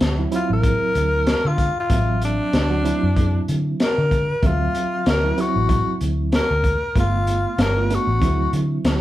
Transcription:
0.00 D2, snare, closed hi-hat
0.18 F#3 C4 E4
0.31 F#3 C4 E4 F4, closed hi-hat
0.50 A1 A#4
0.63 kick, closed hi-hat
0.95 D2, closed hi-hat
1.27 snare, closed hi-hat
1.45 D3 F4
1.58 kick, closed hi-hat
1.80 F4
1.90 A1 F#3 C4 E5, kick, closed hi-hat
2.22 D4, closed hi-hat
2.53 D2, snare, closed hi-hat
2.70 F#3 C4 F#4
2.85 F#3 C4 E4, closed hi-hat
3.03 F#2
3.17 kick, closed hi-hat
3.48 D3, closed hi-hat
3.80 A#4, snare, closed hi-hat
3.98 D3
4.11 kick, closed hi-hat
4.42 D2 F#3 C4 F4 E5, kick, closed hi-hat
4.75 closed hi-hat
5.06 D2 A#4, snare, closed hi-hat
5.23 F#3 C4 E4
5.38 F#3 C4 E4 F#4, closed hi-hat
5.56 A1
5.69 kick, closed hi-hat
6.01 D2, closed hi-hat
6.32 A#4, snare, closed hi-hat
6.51 D2
6.64 kick, closed hi-hat
6.96 G1 A3 B3 F4, kick, closed hi-hat
7.00 F4
7.27 closed hi-hat
7.58 G1, snare, closed hi-hat
7.62 A#4
7.77 A3 B3 F4
7.90 A3 B3 D4, closed hi-hat
7.95 F#4
8.07 A1
8.21 D2 F#3 C4 E4, kick, closed hi-hat
8.53 D3, closed hi-hat
8.84 D2, snare, closed hi-hat

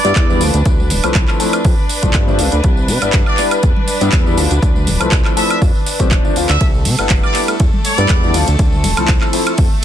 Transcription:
Already playing: D4 B4 D5
0.04 G2 G3 B3 D4 E4, closed hi-hat, tambourine, shaker
0.16 E2, kick, clap, closed hi-hat, shaker
0.29 G3 B3 D4 E4, tambourine
0.41 D2 F3 A3 C4 F4, open hi-hat, tambourine, shaker
0.54 D2, closed hi-hat, tambourine, shaker
0.65 D2, kick, closed hi-hat, tambourine, shaker
0.80 tambourine, high conga
0.90 D1, open hi-hat, tambourine, high conga, low conga, shaker
1.03 C2 F3 A3 C4 E4, closed hi-hat, tambourine, high woodblock, shaker
1.14 C2, kick, clap, closed hi-hat, tambourine, shaker
1.28 clap, tambourine, high woodblock
1.40 F3 A3 C4 E4, open hi-hat, tambourine, shaker
1.53 closed hi-hat, tambourine, high woodblock, shaker
1.65 F2, kick, open hi-hat, tambourine, low conga, shaker
1.89 open hi-hat, tambourine, shaker
2.03 C2 F3 A3 C4 D4, kick, closed hi-hat, shaker
2.13 G2, kick, clap, closed hi-hat, tambourine
2.27 F3 A3 C4 D4, tambourine, low conga
2.39 C2 F3 A3 C4 F4, open hi-hat, tambourine, shaker
2.52 D2, closed hi-hat, tambourine, shaker
2.64 C2, kick, closed hi-hat, tambourine, shaker
2.77 tambourine
2.88 C3, open hi-hat, tambourine, high conga, shaker
3.02 G1 G3 B3 D4 E4, closed hi-hat, tambourine, high woodblock, shaker
3.13 G1, kick, clap, closed hi-hat, tambourine, shaker
3.26 D5, tambourine, high woodblock
3.37 G3 B3 D4 E4, clap, open hi-hat, tambourine, shaker
3.51 closed hi-hat, tambourine, high woodblock, shaker
3.63 E2, kick, closed hi-hat, tambourine, shaker
3.77 high conga
3.88 open hi-hat, tambourine, shaker
4.01 G2 G3 B3 D4 E4, closed hi-hat, tambourine, shaker
4.12 E2, kick, clap, closed hi-hat, tambourine, shaker
4.26 G3 B3 D4 E4, tambourine
4.37 D2 F3 A3 C4 F4, open hi-hat, tambourine, shaker
4.51 D2, closed hi-hat, tambourine, shaker
4.62 D2, kick, closed hi-hat, tambourine, shaker
4.76 tambourine, high conga
4.87 D1, open hi-hat, tambourine, high conga, low conga, shaker
5.00 C2 F3 A3 C4 E4, closed hi-hat, tambourine, high woodblock, shaker
5.12 C2, kick, clap, closed hi-hat, tambourine, shaker
5.25 clap, tambourine, high woodblock
5.36 F3 A3 C4 E4 E5, open hi-hat, tambourine, shaker
5.50 E5, closed hi-hat, tambourine, high woodblock, shaker
5.62 F2, kick, open hi-hat, tambourine, low conga, shaker
5.75 tambourine
5.86 open hi-hat, tambourine, shaker
5.99 C2 F3 A3 C4 D4, kick, closed hi-hat, tambourine, shaker
6.11 D1, kick, clap, closed hi-hat, tambourine, shaker
6.24 F3 A3 C4 D4, tambourine, low conga
6.36 D2 F3 A3 C4 F4, open hi-hat, tambourine, shaker
6.49 D2 E5, clap, closed hi-hat, tambourine, shaker
6.61 C2 A3 A4, kick, closed hi-hat, ride, tambourine, shaker
6.74 tambourine
6.85 C3, open hi-hat, ride, tambourine, high conga, shaker
6.99 G1 G3 B3 D4 E4, closed hi-hat, tambourine, high woodblock, shaker
7.10 G1, kick, clap, closed hi-hat, ride, tambourine
7.23 D5, tambourine, high woodblock
7.34 G3 B3 D4 E4, clap, open hi-hat, ride, tambourine, shaker
7.48 closed hi-hat, tambourine, high woodblock, shaker
7.60 E2, kick, closed hi-hat, ride, tambourine, shaker
7.73 high conga
7.84 D5, open hi-hat, ride, tambourine, shaker
7.98 G2 G3 B3 D4 E4, closed hi-hat, tambourine, shaker
8.09 E2, kick, clap, closed hi-hat, ride, tambourine, shaker
8.22 G3 B3 D4 E4, tambourine
8.34 D2 F3 A3 C4 F4, open hi-hat, ride, tambourine, shaker
8.47 D2, closed hi-hat, tambourine, shaker
8.59 D2, kick, closed hi-hat, ride, tambourine, shaker
8.72 tambourine, high conga
8.84 D1, open hi-hat, ride, tambourine, high conga, low conga, shaker
8.97 C2 F3 A3 C4 E4, closed hi-hat, tambourine, high woodblock, shaker
9.08 C2, kick, clap, closed hi-hat, ride, tambourine, shaker
9.21 clap, tambourine, high woodblock
9.33 F3 A3 C4 E4, open hi-hat, ride, tambourine, shaker
9.46 closed hi-hat, tambourine, high woodblock, shaker
9.57 F2, kick, open hi-hat, ride, tambourine, low conga, shaker

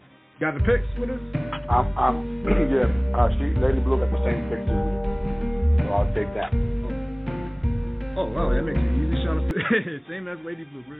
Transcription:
0.59 G1 G3, kick, ride
0.96 A#3, ride
1.33 D4, snare, ride
1.53 ride
1.71 G1 G3, kick, ride
2.08 A#3, ride
2.43 F1 G3 D4 G4 A#4, ride
2.48 D5
2.82 C2 G3, snare, ride
3.18 A#3, kick, ride
3.56 D4, kick, ride
3.93 G3, ride
4.12 G3 G4 A#4 D5
4.30 A#3, snare, ride
4.65 G1 G3 D4 G4 A#4, kick, ride
4.70 G5
5.04 D1 G3, ride
5.25 snare
5.41 A#3, ride
5.61 D2
5.78 D4, snare, ride
5.98 kick
6.15 G3, ride
6.52 G1 A#3, kick, ride, shaker
6.72 shaker
6.89 C4, ride, shaker
7.08 shaker
7.26 F3, snare, ride, shaker
7.46 ride
7.63 G1 A#3, kick, ride, shaker
7.83 shaker
8.00 C4, ride, shaker
8.36 F1 F3 G3 F4 A#4, ride, shaker
8.40 C5
8.57 shaker
8.75 C2 A#3, snare, ride, shaker
9.12 C4, snare, ride, shaker
9.32 shaker

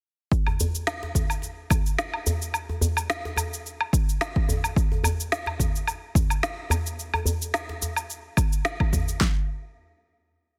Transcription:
0.32 kick, shaker
0.47 djembe tone, low woodblock
0.60 djembe bass, shaker
0.75 shaker
0.87 snare, low woodblock, shaker
1.03 djembe slap
1.15 kick, djembe tone, shaker
1.30 low woodblock, shaker
1.42 djembe slap, shaker
1.70 kick, djembe slap, djembe tone, low woodblock, shaker
1.86 shaker
1.99 snare, shaker
2.14 low woodblock
2.26 djembe bass, shaker
2.42 shaker
2.54 low woodblock, shaker
2.69 djembe tone
2.81 djembe bass, shaker
2.97 low woodblock, shaker
3.10 snare, shaker
3.25 djembe slap
3.36 djembe tone, low woodblock, shaker
3.53 shaker
3.66 shaker
3.81 low woodblock
3.93 kick, shaker
4.09 shaker
4.21 snare, low woodblock, shaker
4.36 kick
4.49 djembe tone, djembe bass, shaker
4.64 low woodblock, shaker
4.76 kick, shaker
4.92 djembe tone
5.04 djembe bass, low woodblock, shaker
5.20 shaker
5.32 snare, shaker
5.46 djembe slap, low woodblock
5.59 kick, djembe tone, shaker
5.76 shaker
5.88 djembe slap, low woodblock, shaker
6.15 kick, djembe slap, djembe tone, shaker
6.30 low woodblock, shaker
6.43 snare, shaker
6.70 djembe bass, low woodblock, shaker
6.86 shaker
6.99 shaker
7.14 djembe tone, low woodblock
7.25 djembe bass, shaker
7.42 shaker
7.54 snare, low woodblock, shaker
7.69 djembe slap
7.82 djembe tone, shaker
7.96 low woodblock, shaker
8.10 shaker
8.37 kick, djembe slap, low woodblock, shaker
8.53 shaker
8.65 snare, shaker
8.80 kick, low woodblock
8.92 kick, djembe tone, djembe bass, shaker
9.08 shaker
9.21 kick, snare, clap

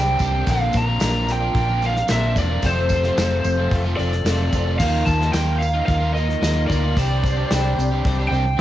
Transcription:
Already playing: C2 C3 G3 C4 D4 G4 C5 G5
0.19 C2 G3 C4 D4 G4 C5, kick, open hi-hat, tambourine
0.24 C4
0.34 C4 D4 G4
0.46 A#1 A#2 D3 F3 A#3 C4 D4 F4 A#4, kick, open hi-hat, tambourine
0.51 F5
0.73 A#1 C4 D4 A#4 A#5, kick, open hi-hat, tambourine
0.77 F3
0.87 A#3 D4 F4
1.00 A#1 A#2 D3 F3 A#3 C4 D4 F4, snare, open hi-hat, tambourine
1.04 A#4
1.28 muted overdriven electric guitar stroke, snare, open hi-hat, tambourine
1.32 G5
1.41 A#3 D4 F4
1.55 A#1 F3 C4 D4 A#4, kick, open hi-hat, tambourine
1.69 A#3 D4 F4
1.82 D3 F3 A#3 C4 D4 F4 A#4, open hi-hat, tambourine
1.86 F5
1.96 muted overdriven electric guitar stroke, snare
2.08 A#1 A#2 D3 F3 A#3 C4 D4 F4 A#4 E5, snare, open hi-hat, tambourine
2.36 E1 D3 F3 A#3 C4 D4 F4 A#4 D5, kick, open hi-hat, tambourine
2.50 A#3 D4 F4
2.62 F1 F2 C3 F3 A3 C4 F4 A4 C5, kick, open hi-hat, tambourine
2.89 F4 A4, kick, open hi-hat, tambourine
2.93 C4
3.03 F3 A3 C4 F4, snare
3.17 F1 F2 C3 F3 A3 C4 F4 A4, snare, open hi-hat, tambourine
3.44 F1, muted overdriven electric guitar stroke, open hi-hat, tambourine
3.58 F3 A3 C4 F4
3.71 F1 F3 C4 F4 A4, kick, open hi-hat, tambourine
3.85 F3 A3 C4 F4
3.97 F1 F3 A3 C4 F4 A4 D5, open hi-hat, tambourine
4.02 C4
4.13 muted overdriven electric guitar stroke, snare
4.24 F1 F2 C3 F3 A3 C4 F4, snare, open hi-hat, tambourine
4.28 F3 C4 F4 A4
4.52 F1 F3 A3 C4 F4 A4, kick, open hi-hat, tambourine
4.56 C4 F4
4.66 F3 A3 C4 F4
4.78 D#2 D#3 F3 A#3 D#4 F4 A#4 F5, kick, crash, tambourine
5.05 D#2 A5, kick, open hi-hat, tambourine
5.10 A#3 F4 A#4
5.20 A#3 D#4 F4, snare
5.32 D#2 D#3 F3 A#3 D#4 F4 A#4 G5, snare, open hi-hat, tambourine
5.59 F5, muted overdriven electric guitar stroke, open hi-hat, tambourine
5.74 A#3 D#4 F4
5.86 D#2 F3 A#3 F5, kick, open hi-hat, tambourine
5.91 F4 A#4
6.01 A#3 D#4 F4
6.14 D#3 A#3 D#4 F4 A#4 D#5, open hi-hat, tambourine
6.18 A#3 F4
6.28 muted overdriven electric guitar stroke, snare
6.42 D#2 D#3 F3 A#3 D#4 F4, snare, open hi-hat, tambourine
6.46 A#4
6.68 D2 D#3 A#3 D#4 F4 A#4 D5, kick, open hi-hat
6.72 A#3, tambourine
6.83 A#3 D#4 F4
6.96 C2 C3 G3 C4 D4 G4 C5, kick, open hi-hat, tambourine
7.24 C4 D4 C5, kick, open hi-hat, tambourine
7.37 C4 D4 G4
7.51 C2 C3 G3 C4 D4 G4 C5, snare, open hi-hat, tambourine
7.78 C2, muted overdriven electric guitar stroke, snare, open hi-hat, tambourine
7.91 C4 D4 G4
8.04 C2 G3 C4 D4 C5, kick, open hi-hat, tambourine
8.19 C4 D4 G4
8.28 C2 G3 C5 G5
8.32 C4 D4 G4, open hi-hat, tambourine
8.45 muted overdriven electric guitar stroke

